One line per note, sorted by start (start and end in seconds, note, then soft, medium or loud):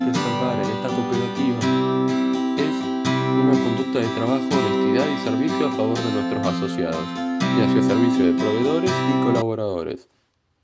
0.00 0.15 C4 soft
0.00 0.16 F4 soft
0.00 0.15 A4 medium
0.14 0.63 G2 medium
0.14 0.63 D3 medium
0.14 0.63 G3 medium
0.14 0.64 B3 medium
0.14 0.64 D4 loud
0.14 0.66 G4 medium
0.63 0.88 G3 medium
0.63 0.89 B3 medium
0.63 0.88 D4 medium
0.63 0.87 G4 medium
0.88 1.11 G3 soft
0.88 1.12 B3 soft
0.88 1.13 D4 medium
0.88 1.13 G4 medium
1.12 1.37 G3 medium
1.12 1.37 B3 medium
1.12 1.35 D4 medium
1.12 1.35 G4 medium
1.36 1.61 G3 soft
1.36 1.61 B3 soft
1.36 1.61 D4 soft
1.36 1.60 G4 medium
1.61 2.09 C3 medium
1.61 2.06 G3 medium
1.61 2.08 C4 medium
1.61 2.08 E4 loud
1.61 2.09 G4 medium
2.08 2.33 G3 medium
2.08 2.33 C4 medium
2.08 2.34 E4 medium
2.08 2.32 G4 medium
2.33 2.57 C4 soft
2.33 2.57 E4 medium
2.33 2.58 G4 medium
2.57 2.81 G3 medium
2.57 2.82 C4 medium
2.57 2.81 E4 medium
2.57 2.79 G4 medium
2.81 3.04 C4 soft
2.81 3.05 E4 soft
2.81 3.05 G4 soft
3.05 3.54 C3 medium
3.05 3.52 G3 medium
3.05 3.54 C4 medium
3.05 3.54 E4 medium
3.05 3.54 G4 medium
3.53 3.78 G3 medium
3.53 3.79 C4 medium
3.53 3.78 E4 medium
3.53 3.77 G4 medium
3.78 4.02 C4 soft
3.78 4.03 E4 soft
3.78 4.02 G4 medium
4.02 4.27 G3 medium
4.02 4.27 C4 medium
4.02 4.27 E4 medium
4.02 4.25 G4 medium
4.27 4.50 C4 soft
4.27 4.51 E4 soft
4.27 4.51 G4 medium
4.51 4.99 C3 medium
4.51 4.98 G3 medium
4.51 4.99 C4 medium
4.51 4.99 E4 medium
4.51 5.01 G4 medium
4.99 5.23 G3 medium
4.99 5.24 C4 medium
4.99 5.24 E4 medium
4.99 5.22 G4 medium
5.23 5.47 C4 soft
5.23 5.48 E4 soft
5.23 5.48 G4 soft
5.47 5.72 G3 medium
5.47 5.72 C4 medium
5.47 5.72 E4 medium
5.47 5.70 G4 medium
5.71 5.95 C4 soft
5.71 5.96 E4 soft
5.71 5.96 G4 soft
5.95 6.42 F3 medium
5.95 6.44 C4 medium
5.95 6.45 F4 medium
5.95 6.45 A4 loud
6.43 6.91 F3 medium
6.43 6.92 C4 medium
6.43 6.93 F4 medium
6.43 6.94 A4 medium
6.92 7.17 F3 medium
6.92 7.17 C4 medium
6.92 7.16 F4 medium
6.92 7.14 A4 medium
7.15 7.40 C4 soft
7.15 7.41 F4 soft
7.15 7.41 A4 medium
7.40 7.89 C3 medium
7.40 7.88 G3 medium
7.40 7.88 C4 medium
7.40 7.89 E4 medium
7.40 7.91 G4 medium
7.88 8.13 G3 medium
7.88 8.14 C4 medium
7.88 8.14 E4 medium
7.88 8.12 G4 medium
8.13 8.38 C4 soft
8.13 8.39 E4 soft
8.13 8.38 G4 medium
8.38 8.62 G3 medium
8.38 8.63 C4 medium
8.38 8.63 E4 medium
8.38 8.61 G4 medium
8.62 8.86 C4 soft
8.62 8.87 E4 soft
8.62 8.86 G4 soft
8.86 9.35 C3 medium
8.86 9.35 G3 medium
8.86 9.35 C4 medium
8.86 9.36 E4 loud
8.86 9.38 G4 medium
9.35 9.42 G3 medium
9.35 9.42 C4 medium
9.35 9.42 E4 medium
9.35 9.42 G4 medium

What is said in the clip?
preservar en esta cooperativa es una conducta de trabajo, honestidad y servicio a favor de nuestros asociados y hacia servicio de proveedores y colaboradores.